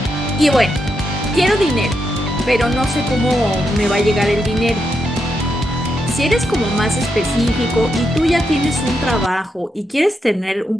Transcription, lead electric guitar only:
0.07 0.51 G5 loud
0.51 0.75 F#5 medium
0.76 1.33 G5 loud
1.34 1.66 A5 loud
1.70 1.92 B5 loud
1.92 2.24 D6 loud
2.27 2.62 B5 loud
2.63 2.85 G5 loud
2.86 3.07 G5 loud
3.11 3.33 F#5 medium
3.33 3.64 E5 loud
3.79 4.21 F#5 loud
4.25 4.48 E5 medium
4.48 5.05 G5 loud
5.06 5.37 A5 loud
5.41 5.62 B5 loud
5.63 5.98 B5 loud
5.98 6.32 A5 loud
6.32 6.55 G5 medium
6.57 6.99 G5 loud
7.04 7.35 E5 medium
7.49 7.96 F#5 loud
7.97 8.19 E5 medium
8.20 8.62 G5 loud
8.62 8.77 F#5 loud
8.77 9.12 A5 medium
9.12 9.26 B5 loud

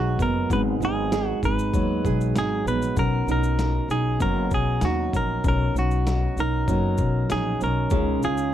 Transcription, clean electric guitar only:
0.00 0.21 F#4 medium
0.22 0.49 A#4 medium
0.53 0.61 B4 loud
0.85 1.28 G#4 medium
1.28 1.40 F#4 medium
1.45 2.38 B4 loud
2.38 2.68 G#4 medium
2.68 2.96 B4 medium
2.99 3.30 A#4 loud
3.32 3.91 A#4 medium
3.91 4.19 G#4 medium
4.22 4.53 A#4 loud
4.54 4.85 G#4 medium
4.85 5.15 F#4 medium
5.17 5.47 A#4 medium
5.48 5.75 A#4 loud
5.79 6.41 F#4 medium
6.40 7.31 A#4 loud
7.32 7.63 G#4 medium
7.64 8.24 A#4 medium
8.25 8.53 G#4 medium

